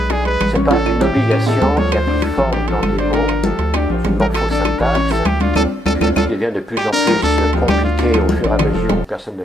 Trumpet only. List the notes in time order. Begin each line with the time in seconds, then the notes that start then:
Already playing: B4
0.11 G#4
0.26 B4
0.72 A4
1.02 G4
1.47 A4
1.77 C#5
1.93 C5
2.23 A4
2.53 G4
2.68 A4
2.98 C5
3.14 A#4
3.45 A4
3.75 G4
4.21 A#4
4.35 A4
4.51 A4
4.81 C#5
5.11 A4
5.26 G4
5.41 F4
5.56 A4
5.86 A4
6.02 A4
6.17 A4
6.77 G4
6.92 A#4
7.23 A4
7.69 G4
7.84 F4